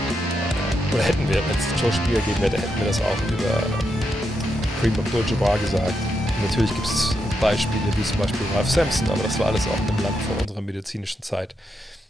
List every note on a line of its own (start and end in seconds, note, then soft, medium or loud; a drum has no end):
0.00 0.10 D6 medium
0.09 0.47 F2 medium
0.09 0.50 F3 medium
0.09 0.50 C4 medium
0.09 0.51 C4 medium
0.09 0.50 F4 loud
0.09 0.51 F4 medium
0.09 0.51 F5 medium
0.09 0.51 C6 medium
0.09 snare loud
0.09 ride loud
0.31 ride medium
0.50 0.70 G1 medium
0.50 0.70 G2 medium
0.50 0.70 D3 loud
0.50 0.71 G3 loud
0.50 1.74 D4 medium
0.50 1.75 G4 medium
0.50 1.74 G5 medium
0.50 1.74 D6 medium
0.50 kick loud
0.50 ride loud
0.71 0.91 G1 medium
0.71 0.88 G2 medium
0.71 0.88 D3 medium
0.71 kick medium
0.71 ride medium
0.92 1.12 F2 loud
0.92 1.12 F3 medium
0.92 1.12 C4 loud
0.92 1.13 F4 loud
0.92 snare loud
0.92 ride loud
1.13 1.32 G1 medium
1.13 1.30 G2 medium
1.13 1.30 D3 medium
1.13 kick loud
1.13 ride medium
1.33 1.53 D#2 loud
1.33 1.51 D#3 loud
1.33 1.52 A#3 loud
1.33 1.53 D#4 loud
1.33 kick loud
1.33 ride loud
1.52 1.73 C#2 medium
1.52 1.72 C#3 medium
1.52 1.73 G#3 loud
1.52 1.74 C#4 loud
1.52 kick loud
1.52 ride medium
1.73 2.13 F2 medium
1.73 2.14 F3 medium
1.73 2.15 C4 medium
1.73 2.16 C4 medium
1.73 2.15 F4 medium
1.73 2.16 F5 medium
1.73 2.16 C6 medium
1.73 high tom medium
1.77 2.17 F4 medium
1.84 mid tom medium
1.95 mid tom medium
2.05 kick medium
2.15 2.35 D1 medium
2.15 2.33 D2 medium
2.15 2.33 A2 medium
2.15 2.35 D3 loud
2.15 2.36 A5 medium
2.15 kick loud
2.15 crash loud
2.34 2.56 D1 medium
2.34 2.54 D2 medium
2.34 2.54 A2 medium
2.34 2.47 G#5 medium
2.34 kick medium
2.47 2.58 G5 medium
2.47 kick medium
2.56 2.96 D1 medium
2.56 2.75 D2 medium
2.56 2.75 A2 medium
2.56 2.67 F5 medium
2.56 snare loud
2.56 open hi-hat medium
2.67 2.77 G5 medium
2.76 2.96 D2 medium
2.76 2.96 A2 medium
2.76 2.87 F5 medium
2.87 2.98 D5 medium
2.98 3.18 D1 medium
2.98 3.18 D2 medium
2.98 3.18 A2 medium
2.98 3.18 D3 medium
2.98 3.10 C5 medium
2.98 kick loud
2.98 open hi-hat medium
3.10 3.18 D5 medium
3.19 3.38 A1 medium
3.19 3.38 D2 medium
3.19 3.38 A2 medium
3.19 3.29 C5 medium
3.19 kick medium
3.27 3.38 A4 loud
3.27 kick medium
3.38 3.59 D1 medium
3.38 3.58 D2 medium
3.38 3.58 A2 medium
3.38 3.49 G#4 medium
3.38 snare loud
3.38 open hi-hat medium
3.51 3.59 G4 medium
3.59 3.79 D1 medium
3.59 3.78 D2 medium
3.59 3.79 A2 medium
3.59 3.70 A4 medium
3.72 3.81 G4 medium
3.80 4.00 D1 medium
3.80 3.99 D2 medium
3.80 4.00 A2 medium
3.80 4.22 A4 loud
3.80 kick loud
3.80 open hi-hat medium
4.01 4.21 D1 medium
4.01 4.21 D2 medium
4.01 4.21 A2 medium
4.01 4.22 D3 loud
4.01 kick medium
4.12 kick medium
4.22 4.61 D1 medium
4.22 4.41 D2 medium
4.22 4.41 A2 medium
4.22 snare loud
4.22 open hi-hat medium
4.44 4.62 D2 medium
4.44 4.62 A2 medium
4.63 4.83 D1 medium
4.63 4.83 D2 loud
4.63 4.83 A2 medium
4.63 4.83 D3 loud
4.63 kick loud
4.63 open hi-hat medium
4.84 5.04 G1 medium
4.84 5.03 D2 medium
4.84 5.03 A2 medium
4.84 kick medium
4.95 kick medium
5.05 5.25 F1 medium
5.05 5.24 F2 medium
5.05 5.24 C3 medium
5.05 5.25 F3 medium
5.05 snare loud
5.05 open hi-hat medium
5.26 5.45 C2 medium
5.26 5.44 F2 medium
5.26 5.44 C3 medium
5.46 5.65 D1 medium
5.46 5.66 D2 medium
5.46 5.66 A2 loud
5.46 5.67 D3 medium
5.46 5.67 C5 loud
5.46 kick loud
5.46 open hi-hat medium
5.65 5.86 D1 medium
5.65 5.86 D2 medium
5.65 5.84 A2 medium
5.65 5.87 F5 medium
5.65 kick medium
5.69 5.86 A2 medium
5.77 kick medium
5.85 6.26 D1 medium
5.85 6.03 D2 medium
5.85 snare loud
5.85 open hi-hat medium
5.89 6.07 D2 medium
5.89 6.07 A2 medium
5.89 6.28 G5 medium
6.05 6.25 D2 medium
6.05 6.25 A2 medium
6.09 6.27 D2 medium
6.09 6.27 A2 medium
6.28 6.48 D1 medium
6.28 6.48 D2 medium
6.28 6.49 A2 medium
6.28 6.49 D3 loud
6.28 6.68 A5 medium
6.28 kick loud
6.28 open hi-hat medium
6.49 6.68 A1 medium
6.49 6.68 D2 medium
6.49 6.68 A2 medium
6.49 kick medium
6.60 kick medium
6.70 6.89 D1 medium
6.70 6.89 D2 medium
6.70 6.89 A2 medium
6.70 6.89 C6 medium
6.70 snare loud
6.70 open hi-hat medium
6.90 7.10 D1 medium
6.90 7.09 D2 medium
6.90 7.09 A2 medium
6.90 7.10 D6 medium
7.10 7.31 D1 medium
7.10 7.29 D2 medium
7.10 7.30 A2 medium
7.10 7.90 A5 loud
7.10 kick loud
7.10 open hi-hat medium
7.31 7.51 D1 medium
7.31 7.51 D2 medium
7.31 7.51 A2 loud
7.31 7.52 D3 loud
7.31 kick medium
7.42 kick medium
7.51 7.90 D1 medium
7.51 7.71 D2 medium
7.51 7.71 A2 medium
7.51 snare loud
7.51 open hi-hat medium
7.73 7.91 D2 medium
7.73 7.91 A2 medium
7.93 8.12 D1 medium
7.93 8.12 D2 medium
7.93 8.13 A2 loud
7.93 8.13 D3 loud
7.93 kick loud
7.93 open hi-hat medium
8.13 8.33 E1 medium
8.13 8.32 D2 medium
8.13 8.32 A2 medium
8.13 kick medium
8.24 kick medium
8.33 8.53 F1 medium
8.33 8.53 F2 medium
8.33 8.53 C3 medium
8.33 8.54 F3 medium
8.33 snare loud
8.33 open hi-hat medium
8.54 8.73 D#1 medium
8.54 8.73 F2 medium
8.54 8.73 C3 medium
8.73 8.95 D1 medium
8.73 8.93 D2 medium
8.73 8.94 A2 medium
8.73 8.94 D3 medium
8.73 8.85 G5 loud
8.73 kick loud
8.73 open hi-hat medium
8.87 8.96 A5 medium
8.96 9.15 D1 medium
8.96 9.14 D2 medium
8.96 9.14 A2 medium
8.96 9.08 G5 medium
8.96 kick medium
9.06 9.18 A5 medium
9.06 kick medium
9.15 9.55 D1 medium
9.15 9.34 D2 medium
9.15 9.34 A2 medium
9.15 9.26 G5 medium
9.15 snare loud
9.15 open hi-hat medium
9.26 9.34 A5 medium
9.35 9.54 D2 medium
9.35 9.55 A2 medium
9.35 10.16 A5 medium
9.55 9.77 D1 medium
9.55 9.76 D2 medium
9.55 9.76 A2 medium
9.55 9.76 D3 medium
9.55 kick loud
9.55 open hi-hat medium
9.77 9.97 A1 medium
9.77 9.96 D2 medium
9.77 9.96 A2 medium
9.77 kick medium
9.88 kick medium
9.98 10.18 D1 medium
9.98 10.17 D2 medium
9.98 10.17 A2 medium
9.98 snare loud
9.98 open hi-hat medium
10.18 10.39 D1 medium
10.18 10.38 D2 medium
10.18 10.38 A2 medium
10.18 10.38 D3 medium
10.39 10.45 D1 medium
10.39 10.45 D2 medium
10.39 10.45 A2 medium
10.39 10.45 D3 medium
10.39 kick loud
10.39 open hi-hat medium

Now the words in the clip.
äh, oder hätten wir, wenn es Social Media geben hätte, hätten wir das auch über ähm, Abdul-Jabbar gesagt. Natürlich gibt es Beispiele wie zum Beispiel Ralph Sampson, aber das war alles auch in einem Land vor unserer medizinischen Zeit.